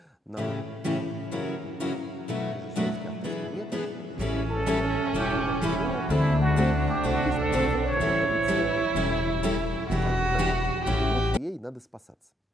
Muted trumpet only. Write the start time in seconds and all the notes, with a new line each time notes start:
4.50 A4
5.16 G4
5.63 E4
5.93 F#4
6.11 E4
6.41 F#4
6.89 G4
7.06 F#4
7.36 A4
7.84 C#5